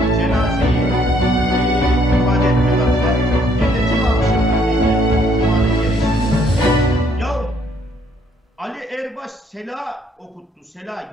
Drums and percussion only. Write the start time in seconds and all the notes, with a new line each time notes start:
0.33 taiko
0.47 taiko low-mid
0.62 taiko
1.07 taiko
1.22 taiko low-mid
1.37 taiko
1.82 taiko
2.12 taiko
2.57 taiko
2.87 taiko
3.32 taiko
3.47 taiko low-mid
3.62 taiko
4.07 taiko
4.22 taiko low-mid
4.37 taiko
4.82 taiko
5.12 taiko
5.57 taiko
5.87 taiko low-mid
6.02 taiko low-mid
6.17 taiko high
6.32 taiko mid
6.47 taiko low